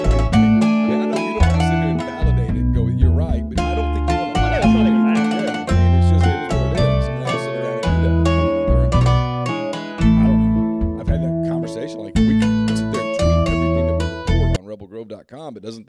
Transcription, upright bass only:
0.05 0.24 A1 medium
0.32 0.51 A1 medium
1.40 1.97 E2 medium
2.21 2.40 B1 medium
2.49 2.67 B1 medium
2.74 2.99 F#2 medium
3.01 3.26 E2 medium
3.29 3.53 D2 medium
3.55 4.12 D2 medium
4.36 4.55 A1 medium
4.63 4.82 A1 medium
5.71 6.27 F2 medium
6.52 6.71 C2 medium
6.79 6.98 C2 medium
7.87 8.43 E2 medium
8.67 8.86 B1 medium
8.94 9.13 B1 medium
10.00 10.57 A1 medium
10.81 11.00 E2 medium
11.07 11.27 E2 medium
12.15 12.90 A1 medium
13.22 13.41 E2 medium
13.48 14.05 E2 medium
14.28 14.56 E1 medium

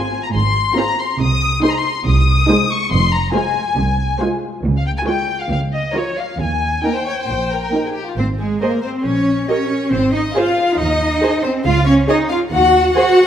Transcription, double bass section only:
0.34 0.68 G#1 medium
1.20 1.54 C2 medium
2.06 2.40 C2 medium
2.92 3.26 F1 medium
3.78 4.13 C2 medium
4.64 4.98 C#2 medium
5.51 5.85 C#2 soft
6.39 6.75 D#2 soft
7.29 7.65 A#1 soft
8.18 8.53 G#1 soft
9.05 9.39 A#1 soft
9.92 10.26 G#1 soft
10.79 11.13 D#2 soft
11.65 12.00 C#2 medium
12.52 12.86 D#2 medium

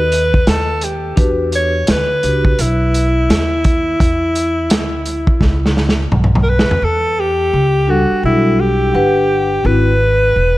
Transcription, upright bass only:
0.00 0.44 D#2 medium
0.47 1.14 D#2 medium
1.18 1.85 E2 loud
1.89 2.22 D2 loud
2.24 2.57 C#2 medium
2.59 3.26 B1 medium
3.30 3.97 D#2 medium
4.00 4.71 E2 loud
4.71 5.25 D2 medium
5.41 6.08 C#2 medium
6.11 6.66 B1 medium
6.70 muted upright bass stroke soft
6.82 7.49 E2 loud
7.53 8.08 C#2 medium
8.11 muted upright bass stroke soft
8.23 8.90 B1 medium
8.95 9.61 G1 medium
9.65 10.32 G#1 loud
10.36 10.58 E1 medium

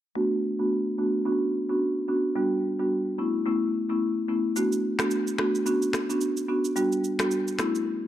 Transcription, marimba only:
0.15 0.37 A3 medium
0.15 0.37 B3 medium
0.15 0.38 D4 medium
0.15 0.38 F#4 medium
0.59 0.79 A3 medium
0.59 0.79 B3 medium
0.59 0.79 D4 medium
0.59 0.79 F#4 medium
0.98 1.20 A3 medium
0.98 1.20 B3 medium
0.98 1.20 D4 medium
0.98 1.20 F#4 medium
1.25 1.65 B3 medium
1.25 1.65 C#4 medium
1.25 1.66 D4 medium
1.25 1.66 F#4 loud
1.69 1.89 B3 medium
1.69 1.89 C#4 medium
1.69 1.89 D4 medium
1.69 1.89 F#4 medium
2.08 2.30 B3 medium
2.08 2.30 C#4 medium
2.08 2.30 D4 medium
2.08 2.30 F#4 medium
2.36 2.58 G3 medium
2.36 2.58 B3 medium
2.36 2.58 D4 medium
2.36 2.58 F#4 medium
2.79 2.99 G3 medium
2.79 2.99 B3 medium
2.79 2.99 D4 medium
2.79 2.99 F#4 medium
3.18 3.40 A3 medium
3.18 3.40 B3 medium
3.18 3.40 C#4 medium
3.18 3.41 E4 medium
3.46 3.86 A3 medium
3.46 3.86 B3 medium
3.46 3.86 C#4 medium
3.46 3.86 E4 medium
3.89 4.09 A3 medium
3.89 4.09 B3 medium
3.89 4.09 C#4 medium
3.89 4.09 E4 medium
4.28 4.50 A3 medium
4.28 4.50 B3 medium
4.28 4.51 C#4 medium
4.28 4.51 E4 medium
4.56 4.78 A3 medium
4.56 4.78 B3 medium
4.56 4.78 D4 medium
4.56 4.78 F#4 loud
4.99 5.19 A3 medium
4.99 5.19 B3 medium
4.99 5.19 D4 medium
4.99 5.19 F#4 medium
5.38 5.60 A3 medium
5.38 5.60 B3 medium
5.38 5.61 D4 medium
5.38 5.61 F#4 medium
5.66 6.06 B3 medium
5.66 6.06 C#4 medium
5.66 6.06 D4 medium
5.66 6.06 F#4 medium
6.09 6.29 B3 medium
6.09 6.29 C#4 medium
6.09 6.29 D4 medium
6.09 6.29 F#4 medium
6.49 6.70 B3 medium
6.49 6.71 C#4 medium
6.49 6.71 D4 medium
6.49 6.71 F#4 medium
6.76 6.98 G3 medium
6.76 6.98 B3 medium
6.76 6.98 D4 medium
6.76 6.98 F#4 medium
7.19 7.39 G3 medium
7.19 7.39 B3 medium
7.19 7.39 D4 medium
7.19 7.40 F#4 medium
7.59 7.81 A3 medium
7.59 7.81 B3 medium
7.59 7.81 C#4 medium
7.59 7.81 E4 medium

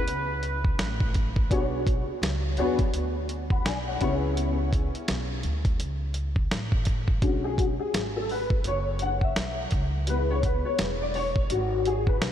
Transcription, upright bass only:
0.08 0.76 C#2 medium
0.79 1.47 A1 medium
1.51 2.05 B1 medium
2.08 muted upright bass stroke medium
2.22 2.56 C#2 medium
2.58 2.92 E2 medium
2.93 3.61 D2 medium
3.65 3.99 B1 medium
4.02 4.90 C#2 loud
4.94 muted upright bass stroke soft
5.09 5.42 B1 medium
5.44 5.78 D2 medium
5.79 6.47 C#2 medium
6.52 7.19 A1 medium
7.22 7.76 B1 medium
7.79 muted upright bass stroke soft
7.94 8.62 G#1 medium
8.65 9.33 F#1 medium
9.36 9.70 B1 medium
9.72 10.61 C#2 medium
10.64 muted upright bass stroke soft
10.79 11.47 E1 medium
11.50 12.18 G#1 medium
12.21 12.31 B1 medium

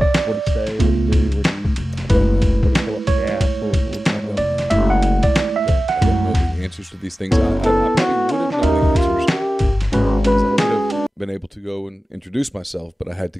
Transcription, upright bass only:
0.80 1.38 C#2 medium
1.78 2.07 F1 medium
2.10 2.57 F#1 loud
4.38 4.67 F1 medium
4.71 5.18 F#1 loud
6.02 6.31 F#2 loud
6.34 6.63 E2 loud
7.32 7.79 F#1 loud
8.63 9.21 D#2 medium
9.61 9.90 G1 medium
9.93 10.40 G#1 loud

